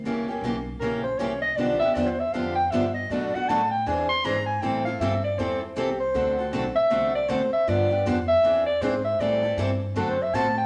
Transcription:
X:1
M:4/4
L:1/16
Q:"Swing" 1/4=158
K:Am
V:1 name="Soprano saxophone"
z8 ^A2 c2 ^c2 _e2 | d2 e2 (3d2 c2 e2 f2 g2 e2 _e2 | d2 ^f2 a2 g2 ^g2 ^b2 _b2 g2 | g2 f2 e2 d2 c2 E2 G2 c2- |
c4 z2 e4 d2 c2 e2 | d4 z2 e4 d2 ^B2 e2 | d4 z4 (3A2 c2 e2 a2 g2 |]
V:2 name="Steel-string acoustic guitar"
[^C,E,^A,^CG]2 [A,CG]2 [C,E,A,CG] z3 [C,E,A,CG]2 z2 [C,E,A,CG] z3 | [D,F,B,DG]2 [B,DG]2 [D,F,B,DG] z3 [D,F,B,DG]2 z2 [D,F,B,DG] z3 | [B,,^F,A,D^F]2 [A,DF]2 [B,,F,A,DF] z3 [E,^B,D^G]2 z2 [E,B,DG] z3 | [E,G,CEA]2 [CEA]2 [E,G,CEA] z3 [E,G,CEA]2 z2 [E,G,CEA] z3 |
[D,A,C^FA]2 [CFA]2 [D,A,CFA] z3 [D,A,CFA]2 z2 [D,A,CFA] z3 | [D,F,B,DG]2 [B,DG]2 [D,F,B,DG] z3 [E,^B,D^G]2 z2 [E,B,DG] z3 | [E,G,CEA]2 [CEA]2 [E,G,CEA] z3 [D,A,C^FA]2 z2 [D,A,CFA] z3 |]
V:3 name="Steel-string acoustic guitar"
[^C,G,^A,EG]2 z2 [C,G,A,EG] z3 [C,G,A,EG]2 z2 [C,G,A,EG] z3 | [D,F,B,DG]2 z2 [D,F,B,DG] z3 [D,F,B,DG]2 z2 [D,F,B,DG] z3 | [B,,^F,A,D^FB]2 z2 [B,,F,A,DFB] z3 [E,^B,D^G^B]2 z2 [E,B,DGB] z3 | [E,G,CEA]2 z2 [E,G,CEA] z3 [E,G,CEA]2 z2 [E,G,CEA] z3 |
[D,A,C^FA]2 z2 [D,A,CFA] z3 [D,A,CFA]2 z2 [D,A,CFA] z3 | [D,F,B,DG]2 z2 [D,F,B,DG] z3 [E,^B,D^G^B]2 z2 [E,B,DGB] z3 | [E,G,CEA]2 z2 [E,G,CEA] z3 [D,A,C^FA]2 z2 [D,A,CFA] z3 |]
V:4 name="Upright bass" clef=bass
^C,,4 B,,,4 ^A,,,4 =C,,4 | B,,,2 z2 E,,4 F,,4 G,,4 | B,,2 z2 A,,4 E,,4 ^G,,4 | A,,4 G,,4 E,,4 C,,4 |
D,,4 B,,,2 z2 C,,4 D,,2 z2 | G,,4 F,,4 E,,4 ^G,,4 | A,,4 G,,4 ^F,,4 A,,4 |]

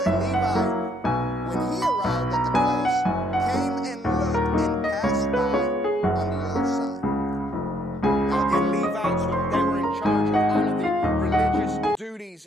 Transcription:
X:1
M:4/4
L:1/8
Q:"Swing" 1/4=120
K:F#
V:1 name="Grand piano"
=e f3 g3 b- | b a g f g f2 z | F A2 d c B c G | F6 z2 |
[K:Db] [Aa] [cc'] [dd'] [ee'] [dd'] [cc'] [cc'] [Bb] | [Aa] [Geg]2 [Ff] [Ee] [Geg]2 [Aa] |]
V:2 name="Grand piano" clef=bass
[F,,,F,,]2 [F,A,=E]2 [B,,,B,,]2 [F,B,D]2 | [B,,,B,,]2 [F,B,=D]2 [F,,,F,,]2 [F,A,C]2 | [D,,,D,,]2 [F,A,D]2 [C,,C,]2 [G,B,E]2 | [F,,,F,,]2 [F,A,C]2 [C,,C,]2 [E,,,E,,]2 |
[K:Db] [D,,D,]2 [F,A,D]2 [F,,,F,,]2 [F,A,D]2 | [A,,,A,,]2 [E,A,C]2 [E,,,E,,]2 [E,A,C]2 |]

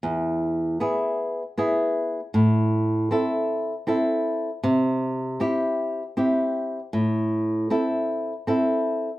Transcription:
X:1
M:3/4
L:1/8
Q:1/4=78
K:Am
V:1 name="Nylon-string guitar"
E,,2 [B,E^G]2 [B,EG]2 | A,,2 [CEA]2 [CEA]2 | C,2 [CEG]2 [CEG]2 | A,,2 [CEA]2 [CEA]2 |]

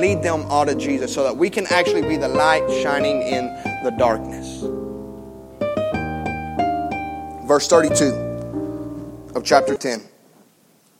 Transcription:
X:1
M:3/4
L:1/16
Q:1/4=92
K:Ablyd
V:1 name="Nylon-string guitar"
e6 z4 c A | B2 c4 e2 f2 g2- | g6 z4 d e | g2 g2 f2 g4- g e |
d4 z6 c A |]
V:2 name="Grand piano"
[G,,,B,CE]4 [B,CE]8 | C,,4 [A,CG]8 | C,,4 [A,CG]8 | E,,4 [DEG]8 |
B,,,4 [DEG]8 |]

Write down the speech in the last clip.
lead them all to Jesus, so that we can actually be the light shining in the darkness. Verse 32 of chapter 10.